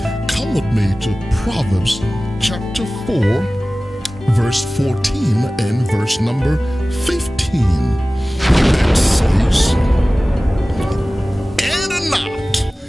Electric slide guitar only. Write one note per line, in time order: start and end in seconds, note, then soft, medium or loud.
0.05 1.59 E5 medium
3.23 3.98 B4 medium
4.43 5.35 G4 medium
5.36 5.84 G4 medium
5.89 6.38 A4 medium
6.42 7.17 B4 medium
9.60 10.15 B4 medium
10.15 10.35 A4 medium
10.80 11.44 G4 medium
11.44 11.72 F#4 medium
11.73 12.21 G4 medium
12.26 12.70 A4 medium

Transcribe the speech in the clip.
Come with me to Proverbs chapter 4, verse 14 and verse number 15. It says, Enter not